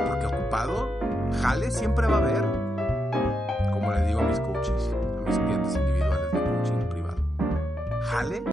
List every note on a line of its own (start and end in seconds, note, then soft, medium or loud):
0.00 0.31 G#4 medium
0.00 0.47 B4 medium
0.00 0.32 F5 loud
0.05 0.39 C#2 medium
0.32 0.67 F4 medium
0.32 0.67 G#4 medium
0.32 0.64 C#5 medium
0.40 0.75 A1 medium
0.68 1.00 F4 medium
0.68 1.11 G#4 medium
0.68 0.99 B4 medium
0.76 1.11 G#1 medium
1.01 1.46 G#3 medium
1.01 1.46 A#3 medium
1.01 1.46 C#4 medium
1.01 1.46 F4 medium
1.11 1.46 F#1 medium
1.47 1.82 A#1 medium
1.47 1.71 C5 medium
1.74 2.18 F4 medium
1.74 2.19 A#4 medium
1.74 2.10 C#5 medium
1.83 2.17 C#2 medium
2.07 2.52 G3 medium
2.07 2.53 B3 medium
2.07 2.53 C#4 medium
2.07 2.44 E4 medium
2.07 2.45 G4 medium
2.07 2.41 C#5 medium
2.07 2.41 E5 medium
2.18 2.53 A2 medium
2.43 2.89 E4 medium
2.43 2.78 G4 medium
2.43 2.78 C#5 medium
2.54 2.88 G2 medium
2.78 3.23 G4 medium
2.78 3.23 C#5 medium
2.78 3.11 E5 loud
2.89 3.24 B2 medium
3.13 3.25 G3 medium
3.13 3.25 A#3 medium
3.13 3.25 C4 medium
3.13 3.25 D#4 medium
3.13 3.48 C5 medium
3.13 3.48 D#5 medium
3.13 3.50 G#5 loud
3.24 3.58 G#2 medium
3.49 3.83 C5 medium
3.49 4.01 D#5 medium
3.49 3.85 G5 loud
3.59 3.95 G2 medium
3.83 4.29 C5 medium
3.83 4.20 F5 medium
3.96 4.31 D#2 medium
4.19 4.31 G3 medium
4.19 4.32 A#3 medium
4.19 4.32 D4 medium
4.19 4.32 E4 medium
4.19 4.53 G4 medium
4.19 4.53 A#4 medium
4.19 4.52 E5 medium
4.31 4.66 C2 medium
4.55 4.91 G4 medium
4.55 5.00 A#4 medium
4.55 4.92 D5 medium
4.67 5.02 A#1 medium
4.92 5.36 E4 medium
4.92 5.36 G4 medium
4.92 5.25 C5 medium
5.02 5.37 G1 medium
5.26 5.72 F#3 medium
5.26 5.72 A#3 medium
5.26 5.72 C#4 medium
5.26 5.72 D#4 medium
5.38 5.50 B1 medium
5.50 5.62 A#1 medium
5.62 5.73 F#1 medium
5.75 6.09 C#2 medium
5.75 5.99 C#5 medium
6.01 6.06 D#5 medium
6.11 6.45 D#2 medium
6.11 6.35 C#5 loud
6.33 6.78 F3 medium
6.33 6.78 G#3 medium
6.33 6.78 C4 medium
6.33 6.79 D4 medium
6.33 7.13 F4 medium
6.33 7.13 G#4 medium
6.33 7.13 D5 medium
6.46 6.80 A#2 medium
6.81 7.15 F2 medium
7.17 7.50 D2 medium
7.39 7.50 D#2 medium
7.39 7.51 F3 medium
7.39 7.51 G3 medium
7.39 7.51 A#3 medium
7.39 7.51 D4 medium
7.51 7.86 D#2 medium
7.56 7.76 C#5 medium
7.77 7.88 D5 medium
7.87 8.21 A#1 medium
7.91 8.12 D5 medium
8.12 8.51 A#4 medium
8.21 8.51 G1 medium
8.46 8.51 F#3 medium
8.46 8.51 B3 medium
8.46 8.51 C4 medium
8.46 8.51 E4 medium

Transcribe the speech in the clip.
porque ocupado, jale siempre va a haber. Como le digo a mis coaches, a mis clientes individuales de coaching privado. Jale